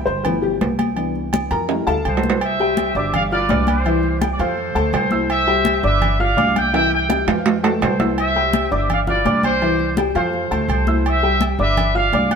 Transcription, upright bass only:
0.07 G1
0.61 C2
1.51 F2
1.87 D2
2.05 C2
2.95 G1
3.49 C2
4.39 F2
4.75 D2
4.93 C2
5.83 G1
6.37 C2
7.27 F2
7.82 C2
8.72 G1
9.25 C2
10.15 F2
10.51 D2
10.68 C2
11.59 G1
12.13 C2

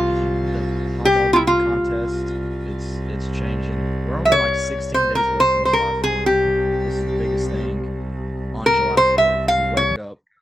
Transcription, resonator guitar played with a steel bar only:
Already playing: F4
1.05 G4
1.33 E4 F4
1.47 F4
4.25 E5
4.32 C#5
4.94 C5
5.15 A#4
5.40 C5
5.65 C5
5.73 A#4
6.04 G#4
6.26 G4
8.66 A#4
8.97 C5
9.18 E5
9.48 F5
9.77 C#5

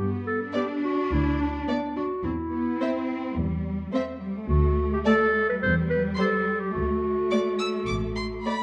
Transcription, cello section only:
0.00 B3
0.55 D4
1.69 B3
1.97 D4
2.25 C4
2.53 B3
2.81 C4
3.37 G3
3.93 A3
4.21 G3
4.49 A3
5.61 G3
6.75 A3

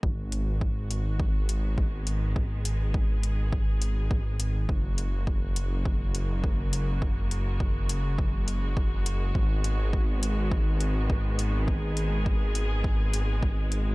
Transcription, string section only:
0.03 D#3 G#3 B3 F#4
2.36 G#4
4.68 C#3 G#3 A#3 F#4
9.35 D#3 B3
11.68 G#4

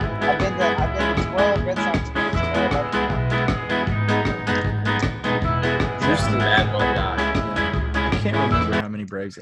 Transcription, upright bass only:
0.01 G#1
0.40 F#1
0.79 C#2
1.17 D#2
1.39 E2
1.56 D#2
1.95 C#2
2.16 D#2
2.33 E2
2.71 D#2
2.93 C#2
3.10 B1
3.49 E2
3.87 G#1
4.26 A1
4.48 F#1
4.65 G#1
5.04 C#2
5.25 D#1
5.42 E1
5.80 F#1
6.02 E1
6.19 G#1
6.58 G#1
6.80 C2
6.97 C#2
7.35 D#2
7.57 E2
7.74 C#2
8.12 G#1
8.51 E2

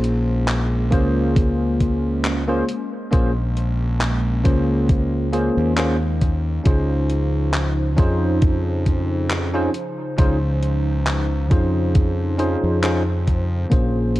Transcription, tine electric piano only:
Already playing: A#3 C#4 F4 G#4 C5
0.90 A#3 C#4 F4 G#4 C5
2.48 A#3 C#4 F4 G#4 C5
3.12 A#3 C#4 F4 G#4 C5
4.44 A#3 C#4 F4 G#4 C5
5.32 A#3 C#4 F4 G#4 C5
5.77 A#3 C#4 F4 G#4 C5
6.64 C#4 D#4 F4 G#4 C5
7.96 C#4 D#4 F4 G#4 C5
9.54 C#4 D#4 F4 G#4 C5
10.18 C#4 D#4 F4 G#4 C5
11.50 C#4 D#4 F4 G#4 C5
12.38 C#4 D#4 F4 G#4 C5
12.82 C#4 D#4 F4 G#4 C5
13.70 A#3 C#4 F4 G#4 C5

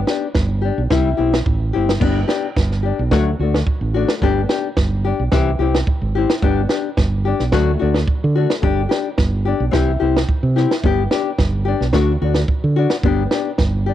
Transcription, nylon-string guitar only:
0.07 D4 G4
0.62 D4 G4
0.90 G3 C4 E4 G4
1.17 C4 E4 G4
1.73 C4 E4 G4
2.00 B3 D4 G4
2.28 D4 G4
2.83 D4 G4
3.11 F#3 A3 D4 F#4
3.40 A3 D4 F#4
3.94 A3 D4 F#4
4.22 B3 D4 G4
4.49 D4 G4
5.04 D4 G4
5.31 E3 C4 E4 G4
5.59 C4 E4 G4
6.15 C4 E4 G4
6.42 B3 D4 G4
6.69 D4 G4
7.25 D4 G4
7.52 F#3 A3 D4 F#4
7.79 A3 D4 F#4
8.36 A3 D4 F#4
8.62 D4 G4, muted nylon-string guitar stroke
8.89 D4 G4
9.45 D4 G4
9.71 E3 C4 E4 G4
10.00 C4 E4 G4
10.56 C4 E4 G4
10.84 B3 G4, muted nylon-string guitar stroke
11.11 D4 G4
11.65 D4 G4
11.93 A3 D4 F#4
12.22 D4 F#4
12.76 D4 F#4
13.04 B3 D4 G4
13.31 D4 G4
13.86 D4 G4

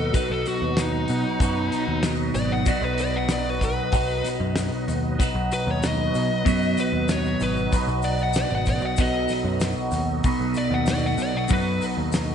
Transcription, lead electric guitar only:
Already playing: A4
0.15 B4
0.31 A4
0.48 F#4
0.80 D#4
2.35 D5
2.52 F#5
2.68 D5
2.85 B4
3.01 D5
3.16 F#5
3.32 D5
3.50 B4
3.64 B4
5.53 B4
5.71 C#5
5.88 D#5
6.80 B4
7.12 C#5
7.42 B4
8.05 D5
8.23 F#5
8.38 D5
8.55 F#5
8.69 D5
8.85 F#5
9.00 D#5
10.58 D5
10.74 F#5
10.90 D5
11.06 F#5
11.22 D5
11.37 F#5
11.53 B4

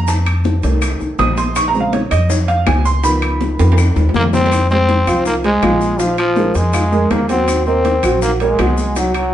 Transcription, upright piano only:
0.08 A5
0.63 D#3 A3 C#4
1.19 D#6
1.38 C6
1.56 C#6
1.68 A#5
1.74 C#3 G#3 C4
1.80 F5
1.93 C#5
2.11 D#5
2.29 C#5
2.48 F5
2.67 G#5
2.85 C6
3.03 D#3 F3 B3 B5
3.59 D#3 F3 B3
4.71 G#3 G#4 C5
5.07 F3 F4 F5
5.44 G#3 G#4 C5
5.63 F3 F4 F5
5.99 F3 F4 F5
6.36 G#3 G#4 A#4
6.73 F3 F4 F5
6.92 G#3 G#4 A#4
7.29 F#3 F#4 F#5
7.66 A#3 A#4 D#5
8.04 F#3 F#4 F#5
8.41 A#3 A#4 C#5
8.59 F#3 F#4 F#5
8.96 F#3 F#4 F#5

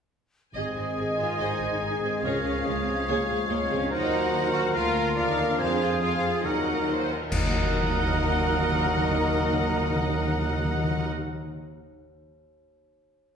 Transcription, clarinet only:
0.56 D#5
1.41 C5
1.83 G#4
2.24 A#4
2.64 G#4
3.50 C#5
3.91 C5
4.75 A#4
5.16 D5
5.58 C5
6.02 G#4
6.43 F#4
7.30 D#5

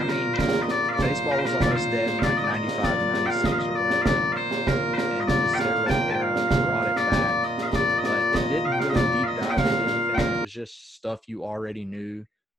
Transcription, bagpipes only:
Already playing: A#2 A#3 F4
0.00 C5
0.09 A#4
0.34 C5
0.38 A#4
0.62 D#5
0.71 D5
0.89 F5
0.93 D5
1.02 C5
1.32 A#4
1.39 C5
1.46 A#4
1.62 D5
1.71 F5
1.76 C5
2.19 F5
2.24 D5
2.37 D#5
2.44 D5
2.50 D#5
2.84 D5
3.26 F5 G5
3.46 D#5
3.52 F5
3.58 D#5
3.69 D#5
3.75 D5
4.02 F5
4.06 D5
4.32 F5
4.36 C5
4.68 A#4
4.94 A#4 C5
5.20 D#5
5.27 D5
5.54 G5
5.58 F5
5.86 G5 A5
6.10 G5 A5
6.21 F5
6.97 D5
7.44 D#5
7.63 F5
7.67 D#5
7.75 D5
7.98 D#5
8.06 D5
8.35 D#5
8.65 F5
8.72 G5
8.79 F5
8.90 D#5
8.96 D5
9.24 D#5 F5
9.51 G5
9.57 F5
10.14 A#4 G5

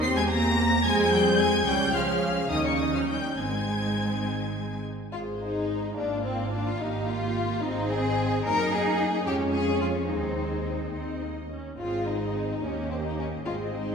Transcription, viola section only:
0.03 C4 G4
0.85 C4 G#4
1.66 C#4 G#4
2.51 C#4 D#4
3.38 C4 D#4
5.13 G#3 G#4
5.97 A#3 F4
6.80 A#3 G4
7.63 C4 G#4
8.45 A#3 D#4
9.26 G#3 F4
10.08 G#3 G#4
10.94 C4
11.23 A#3
11.51 C#4
11.79 C4 G#4
12.64 A#3 G4
13.46 C4 G#4

